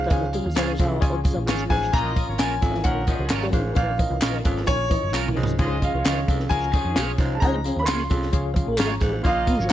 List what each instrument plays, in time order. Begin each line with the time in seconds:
Already playing: tonewheel organ F3 C#4 G#4, grand piano F5
0.10 picked electric bass C#2, baritone saxophone G#2, tine electric piano C#3 C#4 F4 G#4 C#5 G#5, kick, closed hi-hat, tambourine
0.33 tine electric piano C#4 F4 G#4 C#5 F5, closed hi-hat, tambourine
0.46 picked electric bass D#2
0.55 picked electric bass C#2, tine electric piano C#4 F4 G#4 C#5 F5, clean electric guitar C#4 F4 G#4 C#5, snare, clap, closed hi-hat, tambourine
0.79 picked electric bass C2, baritone saxophone F2, tine electric piano C#4 F4 G#4 C#5 F5, kick, closed hi-hat, tambourine
1.01 picked electric bass C#2, tine electric piano C#4 F4 G#4 C#5 G#5, kick, closed hi-hat, tambourine
1.24 tine electric piano C#4 F4 G#4 C#5 F5, kick, closed hi-hat, tambourine
1.36 picked electric bass A#1
1.46 picked electric bass G#1, tine electric piano C#4 F4 G#4 C#5 G#5, clean electric guitar C#4 F4 G#4 C#5, snare, clap, closed hi-hat, tambourine
1.70 picked electric bass A1, baritone saxophone G#2, tine electric piano C#4 F4 G#4 C#5 F5, grand piano G#5, kick, open hi-hat, tambourine
1.92 picked electric bass A#1, tine electric piano A#2 C#4 F4 A#4 C#5 F5, baritone saxophone A#2, tonewheel organ F3 C#4 A#4, horn section A#3 F4 D#5, grand piano A#5, kick, closed hi-hat, tambourine
2.15 tine electric piano C#4 F4 A#4 C#5 F5, kick, closed hi-hat, tambourine
2.28 picked electric bass G#1, horn section A#3 F4 C#5
2.38 picked electric bass A#1, clean electric guitar C#4 F4 A#4 C#5, tine electric piano C#4 F4 A#4 C#5 F5, grand piano G#5, snare, clap, closed hi-hat, tambourine
2.61 picked electric bass G#1, baritone saxophone F2, tine electric piano C#4 F4 A#4 C#5 F5, kick, closed hi-hat, tambourine
2.74 snare
2.83 picked electric bass A#1, horn section F3 C#4 A#4, tine electric piano C#4 F4 A#4 C#5 F5, grand piano F#5, kick, closed hi-hat, tambourine
3.07 horn section F3 C#4 G#4, tine electric piano C#4 F4 A#4 C#5 D#5, kick, closed hi-hat, tambourine
3.19 picked electric bass C#2
3.29 picked electric bass G#1, tine electric piano C#4 F4 A#4 C#5 F5, clean electric guitar C#4 F4 A#4 C#5, snare, clap, closed hi-hat, tambourine
3.42 snare
3.52 picked electric bass A1, baritone saxophone G#2, tine electric piano C#4 F4 A#4 C#5 F5, kick, closed hi-hat, tambourine
3.75 picked electric bass A#1, tine electric piano A#2 C#4 F4 A#4 C#5 F5, baritone saxophone A#2, grand piano F5, kick, closed hi-hat, tambourine
3.97 tine electric piano C#4 F4 A#4 C#5 D#5, kick, closed hi-hat, tambourine
4.10 picked electric bass C2
4.21 picked electric bass A#1, tine electric piano C#4 F4 A#4 C#5 D#5, clean electric guitar C#4 F4 A#4 C#5, snare, clap, closed hi-hat, tambourine
4.44 picked electric bass G#1, baritone saxophone F2, tine electric piano C#4 F4 A#4 C#5 F5, kick, closed hi-hat, tambourine
4.57 snare
4.66 picked electric bass A#1, tine electric piano C#4 F4 A#4 C#5 G#5, grand piano C#5, kick, closed hi-hat, tambourine
4.89 tine electric piano C#4 F4 A#4 C#5 D#5, kick, closed hi-hat, tambourine
5.03 picked electric bass F#1
5.12 picked electric bass B1, tine electric piano C#4 F4 A#4 C#5 F5, clean electric guitar C#4 F4 A#4 C#5, snare, clap, tambourine
5.28 mid tom
5.36 picked electric bass C2, baritone saxophone G#2, tine electric piano C#4 F4 A#4 C#5 D#5, tambourine
5.43 floor tom
5.58 picked electric bass C#2, baritone saxophone G#2, tine electric piano C#3 C#4 F4 G#4 C#5 F5, horn section G#3 F4 D#5, tonewheel organ G#4, kick, closed hi-hat, tambourine
5.81 tine electric piano C#4 F4 G#4 C#5 F5, grand piano F5, kick, closed hi-hat, tambourine
5.94 picked electric bass C2, horn section G#3 F4 C#5
6.05 picked electric bass C#2, tine electric piano C#4 F4 G#4 C#5 D#5, clean electric guitar C#4 F4 G#4 C#5, grand piano F5, snare, clap, closed hi-hat, tambourine
6.27 picked electric bass C2, baritone saxophone F2, tine electric piano C#4 F4 G#4 C#5 F5, kick, closed hi-hat, tambourine
6.39 snare
6.49 picked electric bass C#2, horn section A#3 F#4 A#4, tine electric piano C#4 F4 G#4 C#5 F5, grand piano G#5, kick, closed hi-hat, tambourine
6.73 horn section F3 C#4 G#4, tine electric piano C#4 F4 G#4 C#5 G#5, kick, closed hi-hat, tambourine
6.85 picked electric bass F2
6.95 picked electric bass B1, tine electric piano C#4 F4 G#4 C#5 F5, clean electric guitar C#4 F4 G#4 C#5, snare, clap, closed hi-hat, tambourine
7.18 picked electric bass C2, baritone saxophone G#2, tine electric piano C#4 F4 G#4 C#5 F5, kick, closed hi-hat, tambourine
7.35 grand piano A5
7.40 picked electric bass C#2, baritone saxophone G#2, tine electric piano C#3 C#4 F4 G#4 C#5 D#5, grand piano A#5, kick, closed hi-hat, tambourine
7.64 tine electric piano C#4 F4 G#4 C#5 F5, closed hi-hat, tambourine
7.76 picked electric bass D#2, grand piano B5
7.85 picked electric bass C#2, clean electric guitar C#4 F4 G#4 C#5, tine electric piano C#4 F4 G#4 F5, grand piano C6, snare, clap, closed hi-hat, tambourine
8.10 picked electric bass C2, baritone saxophone F2, tine electric piano C#4 F4 G#4 C#5 F5, kick, closed hi-hat, tambourine
8.22 snare
8.32 picked electric bass C#2, tine electric piano C#4 F4 G#4 C#5 F5, kick, closed hi-hat, tambourine
8.55 tine electric piano C#4 F4 G#4 C#5 F5, kick, closed hi-hat, tambourine
8.67 picked electric bass A#1
8.78 picked electric bass G#1, clean electric guitar C#4 F4 G#4 C#5, tine electric piano A#5 C#6, snare, clap, closed hi-hat, tambourine
9.01 picked electric bass A1, baritone saxophone G#2, tine electric piano F5 G#5, kick, closed hi-hat, tambourine
9.23 picked electric bass A#1, tine electric piano A#2 C#4 F4 A#4 C#5 F5, baritone saxophone A#2, tonewheel organ F3 A#4, horn section A#3 F4 D#5, grand piano F5, kick, closed hi-hat, tambourine
9.46 tine electric piano C#4 F4 A#4 C#5 F5, kick, closed hi-hat, tambourine
9.59 picked electric bass G#1, horn section A#3 F4 C#5